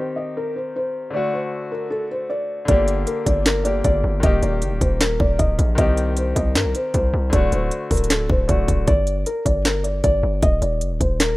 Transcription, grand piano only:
0, 0, Header, 1, 2, 480
1, 0, Start_track
1, 0, Key_signature, -2, "minor"
1, 0, Tempo, 387097
1, 1407, Time_signature, 4, 2, 24, 8
1, 14090, End_track
2, 0, Start_track
2, 0, Title_t, "Grand piano"
2, 0, Program_c, 0, 0
2, 0, Control_c, 0, 64, 127
2, 0, Note_on_c, 0, 51, 66
2, 0, Note_on_c, 0, 60, 55
2, 0, Note_on_c, 0, 67, 72
2, 1349, Note_off_c, 0, 51, 0
2, 1367, Note_off_c, 0, 60, 0
2, 1369, Note_on_c, 0, 50, 65
2, 1386, Note_off_c, 0, 67, 0
2, 1406, Note_on_c, 0, 57, 59
2, 1422, Control_c, 0, 64, 0
2, 1442, Note_on_c, 0, 66, 76
2, 1646, Control_c, 0, 64, 127
2, 3269, Note_off_c, 0, 50, 0
2, 3288, Note_off_c, 0, 57, 0
2, 3288, Note_on_c, 0, 50, 71
2, 3307, Note_off_c, 0, 66, 0
2, 3325, Note_on_c, 0, 58, 64
2, 3345, Control_c, 0, 64, 0
2, 3361, Note_on_c, 0, 67, 71
2, 3584, Control_c, 0, 64, 127
2, 4483, Note_off_c, 0, 50, 0
2, 4502, Note_off_c, 0, 58, 0
2, 4509, Note_on_c, 0, 50, 50
2, 4521, Note_off_c, 0, 67, 0
2, 4528, Note_on_c, 0, 58, 48
2, 4546, Note_on_c, 0, 67, 61
2, 5208, Note_on_c, 0, 51, 65
2, 5225, Note_off_c, 0, 58, 0
2, 5238, Note_off_c, 0, 50, 0
2, 5244, Note_on_c, 0, 58, 60
2, 5257, Note_off_c, 0, 67, 0
2, 5264, Control_c, 0, 64, 0
2, 5280, Note_on_c, 0, 67, 81
2, 5476, Control_c, 0, 64, 127
2, 7109, Note_off_c, 0, 51, 0
2, 7127, Note_off_c, 0, 58, 0
2, 7131, Note_on_c, 0, 51, 72
2, 7146, Note_off_c, 0, 67, 0
2, 7168, Note_on_c, 0, 60, 59
2, 7185, Control_c, 0, 64, 0
2, 7204, Note_on_c, 0, 67, 74
2, 7411, Control_c, 0, 64, 127
2, 9030, Note_off_c, 0, 51, 0
2, 9049, Note_off_c, 0, 60, 0
2, 9050, Note_on_c, 0, 50, 73
2, 9068, Note_off_c, 0, 67, 0
2, 9086, Note_on_c, 0, 57, 62
2, 9102, Control_c, 0, 64, 0
2, 9123, Note_on_c, 0, 66, 73
2, 9346, Control_c, 0, 64, 127
2, 10479, Note_off_c, 0, 50, 0
2, 10498, Note_off_c, 0, 57, 0
2, 10511, Note_on_c, 0, 50, 54
2, 10517, Note_off_c, 0, 66, 0
2, 10529, Note_on_c, 0, 57, 49
2, 10547, Note_on_c, 0, 66, 56
2, 10999, Note_off_c, 0, 50, 0
2, 11008, Note_off_c, 0, 57, 0
2, 11017, Note_off_c, 0, 66, 0
2, 11025, Control_c, 0, 64, 0
2, 14090, End_track
0, 0, End_of_file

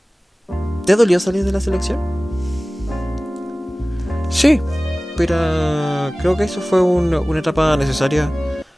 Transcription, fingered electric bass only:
0, 0, Header, 1, 3, 480
1, 0, Start_track
1, 0, Key_signature, -3, "major"
1, 0, Tempo, 595829
1, 413, Time_signature, 4, 2, 24, 8
1, 6945, End_track
2, 0, Start_track
2, 0, Title_t, "Fingered electric bass"
2, 0, Program_c, 0, 33
2, 419, Note_on_c, 0, 39, 85
2, 615, Note_off_c, 0, 39, 0
2, 1139, Note_on_c, 0, 36, 68
2, 1619, Note_off_c, 0, 36, 0
2, 1619, Note_on_c, 0, 38, 80
2, 1815, Note_off_c, 0, 38, 0
2, 1860, Note_on_c, 0, 36, 87
2, 2055, Note_off_c, 0, 36, 0
2, 2246, Note_on_c, 0, 32, 84
2, 2323, Note_off_c, 0, 32, 0
2, 2341, Note_on_c, 0, 34, 76
2, 2536, Note_off_c, 0, 34, 0
2, 3055, Note_on_c, 0, 34, 80
2, 3253, Note_off_c, 0, 34, 0
2, 3301, Note_on_c, 0, 39, 96
2, 3538, Note_off_c, 0, 39, 0
2, 3538, Note_on_c, 0, 37, 74
2, 3779, Note_off_c, 0, 37, 0
2, 3779, Note_on_c, 0, 39, 93
2, 3975, Note_off_c, 0, 39, 0
2, 4156, Note_on_c, 0, 37, 77
2, 4238, Note_off_c, 0, 37, 0
2, 4256, Note_on_c, 0, 39, 81
2, 4569, Note_off_c, 0, 39, 0
2, 4982, Note_on_c, 0, 38, 58
2, 5177, Note_off_c, 0, 38, 0
2, 5605, Note_on_c, 0, 38, 69
2, 5683, Note_off_c, 0, 38, 0
2, 5702, Note_on_c, 0, 36, 85
2, 5897, Note_off_c, 0, 36, 0
2, 6080, Note_on_c, 0, 32, 82
2, 6161, Note_off_c, 0, 32, 0
2, 6179, Note_on_c, 0, 34, 83
2, 6376, Note_off_c, 0, 34, 0
2, 6565, Note_on_c, 0, 36, 69
2, 6843, Note_off_c, 0, 36, 0
2, 6945, End_track
3, 0, Start_track
3, 0, Title_t, "Muted fingered electric bass strokes"
3, 1040, Note_on_c, 9, 29, 40
3, 1121, Note_off_c, 9, 29, 0
3, 2965, Note_on_c, 9, 29, 38
3, 3046, Note_off_c, 9, 29, 0
3, 5462, Note_on_c, 9, 29, 37
3, 5543, Note_off_c, 9, 29, 0
3, 6908, Note_on_c, 9, 29, 36
3, 6945, Note_off_c, 9, 29, 0
3, 6945, End_track
0, 0, End_of_file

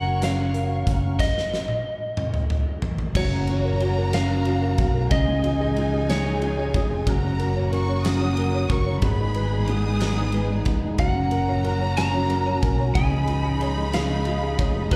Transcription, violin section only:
0, 0, Header, 1, 2, 480
1, 0, Start_track
1, 0, Key_signature, 6, "major"
1, 0, Tempo, 652884
1, 879, Time_signature, 6, 3, 24, 8
1, 10991, End_track
2, 0, Start_track
2, 0, Title_t, "Violin section"
2, 0, Program_c, 0, 48
2, 2313, Note_on_c, 0, 82, 98
2, 3726, Note_off_c, 0, 82, 0
2, 3754, Note_on_c, 0, 80, 97
2, 5184, Note_on_c, 0, 82, 101
2, 5196, Note_off_c, 0, 80, 0
2, 5671, Note_off_c, 0, 82, 0
2, 5671, Note_on_c, 0, 85, 101
2, 5897, Note_off_c, 0, 85, 0
2, 5900, Note_on_c, 0, 87, 103
2, 6387, Note_on_c, 0, 85, 96
2, 6389, Note_off_c, 0, 87, 0
2, 6620, Note_on_c, 0, 83, 104
2, 6633, Note_off_c, 0, 85, 0
2, 7080, Note_off_c, 0, 83, 0
2, 7100, Note_on_c, 0, 87, 108
2, 7830, Note_off_c, 0, 87, 0
2, 8074, Note_on_c, 0, 82, 110
2, 9490, Note_off_c, 0, 82, 0
2, 9514, Note_on_c, 0, 83, 122
2, 10931, Note_off_c, 0, 83, 0
2, 10960, Note_on_c, 0, 82, 106
2, 10991, Note_off_c, 0, 82, 0
2, 10991, End_track
0, 0, End_of_file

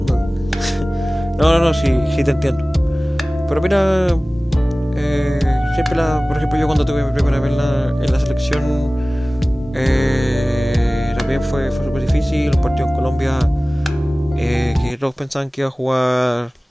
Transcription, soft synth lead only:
0, 0, Header, 1, 2, 480
1, 0, Start_track
1, 0, Tempo, 888889
1, 1006, Time_signature, 6, 3, 24, 8
1, 8050, End_track
2, 0, Start_track
2, 0, Title_t, "Soft synth lead"
2, 0, Program_c, 0, 80
2, 54, Note_on_c, 0, 77, 88
2, 130, Note_off_c, 0, 77, 0
2, 294, Note_on_c, 0, 77, 98
2, 748, Note_off_c, 0, 77, 0
2, 770, Note_on_c, 0, 76, 107
2, 1488, Note_on_c, 0, 72, 82
2, 1496, Note_off_c, 0, 76, 0
2, 1729, Note_on_c, 0, 76, 77
2, 1737, Note_off_c, 0, 72, 0
2, 2268, Note_off_c, 0, 76, 0
2, 2699, Note_on_c, 0, 74, 86
2, 2916, Note_off_c, 0, 74, 0
2, 2942, Note_on_c, 0, 78, 101
2, 3655, Note_on_c, 0, 76, 96
2, 3663, Note_off_c, 0, 78, 0
2, 3897, Note_on_c, 0, 74, 88
2, 3905, Note_off_c, 0, 76, 0
2, 5092, Note_off_c, 0, 74, 0
2, 5575, Note_on_c, 0, 74, 92
2, 5794, Note_off_c, 0, 74, 0
2, 5810, Note_on_c, 0, 77, 97
2, 6051, Note_on_c, 0, 76, 94
2, 6059, Note_off_c, 0, 77, 0
2, 6289, Note_on_c, 0, 74, 93
2, 6297, Note_off_c, 0, 76, 0
2, 6527, Note_on_c, 0, 76, 90
2, 6535, Note_off_c, 0, 74, 0
2, 6762, Note_off_c, 0, 76, 0
2, 6766, Note_on_c, 0, 77, 107
2, 7464, Note_off_c, 0, 77, 0
2, 8050, End_track
0, 0, End_of_file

